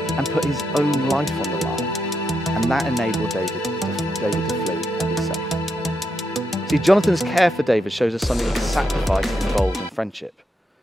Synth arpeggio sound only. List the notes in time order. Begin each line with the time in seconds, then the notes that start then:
0.09 E3
0.43 E3
0.94 B3
1.11 G3
1.27 E3
1.61 E3
1.78 B3
2.29 E3
2.46 E3
2.63 E3
2.80 E3
3.14 E3
3.65 B3
3.82 G3
3.99 E3
4.32 E3
4.49 B3
5.00 E3
5.17 E3
5.51 E3
5.85 E3
6.36 B3
6.53 G3
6.70 E3
7.04 E3
7.21 B3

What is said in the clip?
and put his own life on the line. And that enabled David to, David to flee and be safe. See, Jonathan's care for David shows us something of the sacrifice involved in friendship.